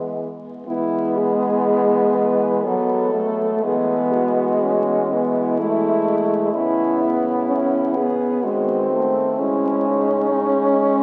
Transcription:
french horn
Already playing: E3 G#3 B3 E4
0.66 E3 G#3 B3 E4
1.17 G#4
2.15 B4
2.64 F#3 B3 A4
3.14 A3
3.63 E3 G#3 B3 G#4
4.12 F#4
4.62 C#4
5.11 B3 E4
5.60 G#3 A3
6.53 C#3 B3 C#4 E4
7.01 E4
7.47 C#4
7.95 B3 G#4
8.43 D#3 G#3 C4 F#4
8.91 A3
9.38 C#3 G#3 C#4 E4
9.86 D#4
10.32 G#3
10.74 C#4

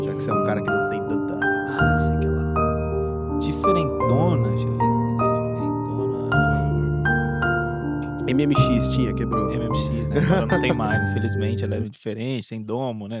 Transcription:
grand piano
Already playing: D3 G3 D4 G4 C5 D5 C6 D6
0.31 G3 D#5 D#6
0.68 G4 F5 F6
1.07 D4
1.42 G4 G5 G6
1.79 D#2 F5 F6
2.19 G4
2.56 A#3 D#5 D#6
2.92 G4
3.29 D4
3.64 G4 D5 D6
4.00 A#2 C5 C6
4.41 G4
4.80 A#3 A#4 A#5
5.19 G4 D#5 D#6
5.60 D4
5.98 G4
6.32 D2 F5 F6
6.71 F4
7.05 A#3 G5 G6
7.42 F4 F5 F6
7.82 D4
8.20 F4
8.55 C2 D#5 D#6
8.95 A3
9.32 D#4 A4 D5 D6
9.71 D2 C5 C6
10.12 A3
10.50 D4 F#4 A5 A6
10.90 G2 G5 G6
11.35 G4
11.76 A#3

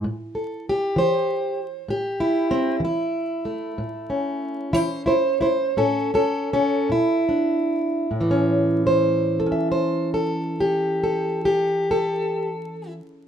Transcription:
steel-string acoustic guitar
Already playing: E4
0.04 A2
0.35 A4
0.69 G4
0.96 E3 C5
1.88 A2 G4
2.20 E4
2.51 C4
2.80 E3
2.85 E4
3.45 A3
3.78 A2
4.10 C#4
4.73 E3 E4 C5
5.06 E4 C5
5.41 E4 C5
5.77 A2 C#4 A4
6.14 C#4 A4
6.53 C#4 A4
6.89 A#2 E4
7.29 D4
8.11 A2
8.21 E3
8.31 C#4
8.87 C5
9.40 A4
9.46 C#4
9.52 E5
9.72 C5
10.14 A4
10.61 G4
11.04 A4
11.45 G4
11.91 A4

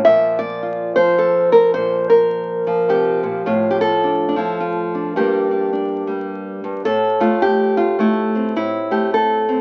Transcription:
nylon-string guitar
0.05 A#2 F3 E5
0.39 D5
0.63 F4
0.96 F3 C5
1.18 A4
1.52 A#4
1.74 A#2 C5
2.10 A#4
2.67 F3
2.89 C3 G4
3.23 A#2
3.46 A2 F4
3.71 G4
3.81 A4
4.04 D4
4.29 D4
4.36 F3 E4
4.60 F4
4.95 D4
5.16 G2 G3 A#3 D4 G4
5.51 D4
5.73 D4
6.07 G3
6.64 G2
6.85 A2 A4
7.20 A3 F4
7.42 G4
7.77 F4
7.99 A3 E4
8.35 C4
8.56 A2 E4
8.91 A3 G4
9.14 A4
9.49 C4

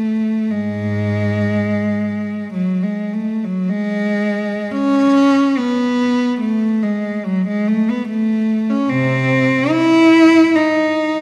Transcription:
cello
Already playing: A3
0.51 G#2 G#3
2.54 F#3
2.83 G#3
3.13 A3
3.45 F#3
3.70 G#3
4.72 C#4
5.59 B3
6.41 A3
6.82 G#3
7.25 F#3
7.48 G#3
7.68 A3
7.90 B3
8.09 A3
8.70 C#4
8.90 C3 C4
9.71 E4
10.56 D#4

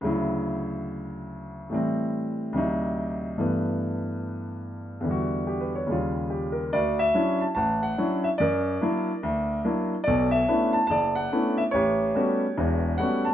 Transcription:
grand piano
0.01 D2 C#3 F#3
0.06 E4
1.70 A2 E3 G3
1.74 C4
2.53 D2 C3 F#3
2.57 D#4
3.38 G2 E3 A3 B3
5.01 E2 D3
5.07 G3 F#4
5.47 G4
5.61 B4
5.75 C#5
5.87 D#2 C#3 G3
5.92 F4
6.30 G4
6.52 A#4
6.73 D2 F#4 D5
6.99 E5
7.14 F#3 C#4 D4 E4
7.41 A5
7.55 A1 F#5 A5
7.83 F#5
7.98 F#3 C#4 D4 E4
8.24 E5
8.38 F#2 A#4 D5
8.81 F#3 A#3 D4 E4
9.23 D2
9.64 F#3 A#3 D4 E4
10.04 B1 B2 A4 D5
10.31 E5
10.48 A3 B3 C#4 D4 E4
10.73 A5
10.87 F#1 A5
10.91 D5
11.15 F#5
11.32 A3 B3 C#4 D4 E4
11.57 E5
11.71 A1 G4 C#5
12.15 G3 A3 B3 C#4 F#4
12.57 E1 E2
12.98 G3 A3 B3 C#4 F#4 F#5
13.25 A5

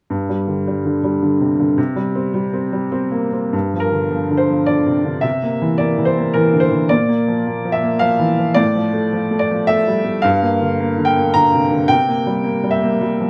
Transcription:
upright piano
0.10 G2
0.29 G3
0.48 D3
0.67 G3
0.85 D3
1.04 G3
1.22 D3
1.40 C3
1.60 D3
1.78 C3
1.96 G3
2.15 C4
2.34 G3
2.53 C4
2.73 G3
2.92 C4
3.12 A#3
3.33 C4
3.53 G2
3.74 F3
3.80 A#4
3.92 D3
4.11 F3
4.30 D3
4.37 C5
4.49 F3
4.66 D3 D5
4.87 C3
5.05 D3
5.21 C3 E5
5.43 A#3
5.62 E3
5.78 A#3 D5
5.98 E3
6.05 C5
6.18 A#3
6.34 E3 A#4
6.53 D3
6.60 C5
6.72 E3
6.89 A#2 D5
7.09 A#3
7.28 F3
7.47 A#3
7.65 F3
7.72 E5
7.84 A#3
7.99 F3 F5
8.19 E3
8.39 F3
8.54 A2 D5
8.75 F3
8.93 A3
9.13 F3
9.31 A3
9.39 D5
9.51 F3
9.67 A3 E5
9.88 G3
10.05 A3
10.22 G2 F5
10.42 A#3
10.61 D3
10.80 A#3
10.98 D3
11.05 G5
11.16 A#3
11.34 D3 A#5
11.54 C3
11.72 D3
11.88 C3 G5
12.08 A#3
12.27 G3
12.44 A#3
12.63 G3
12.71 E5
12.82 A#3
13.01 G3
13.20 F3

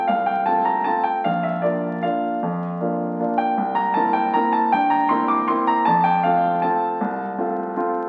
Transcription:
grand piano
0.07 C2 F5
0.26 G5
0.46 A3 C4 F4 A5
0.65 A#5
0.84 A3 C4 F4 A5
1.03 G5
1.24 A#1 F5
1.43 E5
1.62 A#3 D4 F4 D5
2.03 A#3 D4 F4 F5
2.43 F2
2.81 A#3 D4 F4
3.19 A#3 D4 F4
3.38 G5
3.58 C2
3.75 A#5
3.94 A#3 C4 E4 A5
4.13 G5
4.34 A#3 C4 E4 A#5
4.53 A5
4.72 G2 G5
4.90 A#5
5.09 A#3 C4 E4 C6
5.28 D6
5.48 A#3 C4 E4 C6
5.67 A#5
5.85 F2 A5
6.04 G5
6.23 A3 C4 F4 F5
6.62 A3 C4 F4 A5
7.01 C2
7.38 A3 C4 F4
7.76 A3 C4 F4

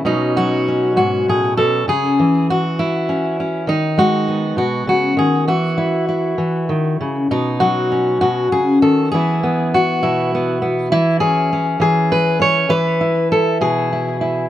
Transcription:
steel-string acoustic guitar
0.05 B2 F#3 C#4 D#4
0.36 F#3 F#4
0.68 C#4
0.96 G#2 F#4
1.28 A2 G#4
1.57 B2 A4
1.88 C#3 G#4
2.19 E3
2.50 F#4
2.79 E4
3.09 C#4
3.40 C#4
3.67 D#3 D#4
3.98 G#3 F#4
4.28 B3
4.57 B2 F#4
4.87 C#3 F#4
5.17 D#3 G#4
5.48 E3 F#4
5.78 E4
6.09 E4
6.38 E3
6.69 D#3
7.01 C#3
7.31 B2 D#4
7.60 F#3 F#4
7.92 C#4
8.21 B2 F#4
8.52 C#3 G#4
8.82 D#3 A4
9.12 E3 B3 E4 G#4
9.43 B3
9.74 F#4
10.03 B2 E4
10.35 B3
10.62 B3
10.92 E3 E4
11.20 C#4 G#4
11.53 C#4
11.80 E3 G#4
12.12 B4
12.40 C#4 C#5
12.69 E3 B4
13.01 E4
13.32 A4
13.61 B2 G#4
13.93 E4
14.21 E4

